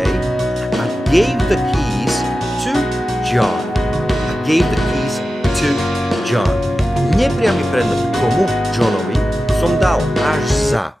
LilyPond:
<<
  \new Staff \with { instrumentName = "Soft synth lead" } { \time 4/4 \key gis \dorian \tempo 4 = 89 dis''4. eis''8 fis''8 gis''4. | fis''2. r4 | r4. cis''8 eis''4 r8 eis''8 | fis''4 r8 dis''2 r8 | }
  \new Staff \with { instrumentName = "Grand piano" } { \time 4/4 \key gis \dorian <b cis' dis' fis'>8 <b cis' dis' fis'>8 <b cis' dis' fis'>8 <b cis' dis' eis'>8 <b cis' dis' fis'>8 <b cis' dis' fis'>8 <b cis' dis' fis'>8 <b cis' dis' fis'>8 | <gis b dis' fis'>8 <gis b dis' fis'>8 <gis b dis' fis'>8 <gis b dis' fis'>8 <gis b dis' fis'>8 r16 <gis b dis' fis'>16 <gis b dis' fis'>8 r8 | <fis ais cis' eis'>8 <fis ais cis' eis'>8 <fis ais cis' eis'>8 <fis ais cis' eis'>8 <fis ais cis' eis'>8 <fis ais cis' eis'>8 <fis ais cis' eis'>8 <fis ais cis' eis'>8 | <gis b dis' fis'>8 <gis b dis' fis'>8 <gis b dis' fis'>8 <gis b dis' fis'>8 <gis b dis' fis'>8 <gis b dis' fis'>8 <gis b dis' fis'>8 <gis cis' dis' gis'>8 | }
  \new Staff \with { instrumentName = "String machine" } { \time 4/4 \key gis \dorian <dis b cis'>1 | <fis gis>1 | <fis cis' eis' ais'>1 | <gis dis' fis' b'>2.~ <gis dis' fis' b'>8 <cis cis' gis'>8 | }
  \new Staff \with { instrumentName = "Analog polysynth" } { \time 4/4 \key gis \dorian r1 | r4. r16 <dis b fis'>16 <dis b fis'>8 r16 <dis b fis'>16 <dis b fis'>8 r8 | r2 r16 <cis ais eis'>16 r16 <cis ais eis'>16 r8 <b, gis eis'>8~ | <b, gis eis'>16 r2 <dis b fis'>16 r16 <dis b fis'>16 r8 <dis cis' gis'>8 | }
  \new Staff \with { instrumentName = "Fingered electric bass" } { \clef bass \time 4/4 \key gis \dorian b,,8 b,,8. r16 b,,8 b,,8 b,,8 b,,8 ais,,8 | b,,8 b,,8. r16 b,,8 b,,8 r16 b,,16 b,,8 r8 | fis,,8 fis,,8. r16 fis,,8 fis,,8 fis,,8 fis,,8 g,,8 | gis,,8 gis,,8. r16 gis,,8 gis,,8 gis,,8 gis,,8 cis,8 | }
  \new DrumStaff \with { instrumentName = "Drums" } \drummode { \time 4/4 <hh bd>16 hh16 hh16 hh16 sn16 hh16 <hh bd>16 hh16 <hh bd>16 hh16 <hh bd>16 hh16 sn16 hh16 hho16 hh16 | hh16 hh16 hh16 hh16 sn16 hh16 <hh bd>16 hh16 <cymc bd sn>8. <bd sn>16 <cymc bd sn>4 | <cymc bd>16 hh16 hh16 hh16 sn16 hh16 <hh bd>16 hh16 <hh bd>16 hh16 <hh bd>16 hh16 sn16 hh16 hho16 hh16 | hh16 hh16 hh16 hh16 sn16 hh16 <hh bd>16 hh16 <hh bd>16 hh16 <hh bd>16 hh16 sn16 hh16 <hho bd>16 hh16 | }
>>